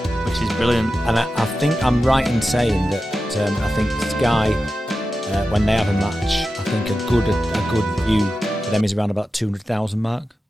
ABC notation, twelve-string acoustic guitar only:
X:1
M:4/4
L:1/8
Q:1/4=136
K:Em
V:1 name="Twelve-string acoustic guitar"
[E,,B,,E,G,B,F] [E,G,B,F] [E,,B,,E,G,B,F] [E,G,B,F] [E,G,B,F] [E,G,B,F] [E,,B,,E,G,B,F]2 | [D,A,CF] [A,CF] [D,A,CF] [A,CF] [D,A,CF] [A,CF] [D,A,CF]2 | [D,A,CF] [A,CF] [D,A,CF] [A,CF] [D,A,CF] [A,CF] [D,A,CF]2 | [E,,B,,E,G,B,F] [E,G,B,F] [E,,B,,E,G,B,F] [E,G,B,F] [E,G,B,F] [E,G,B,F] [E,,B,,E,G,B,F]2 |
[E,,B,,E,G,B,F] [E,G,B,F] [E,,B,,E,G,B,F] [E,G,B,F] [E,G,B,F] [E,G,B,F] [E,,B,,E,G,B,F]2 |]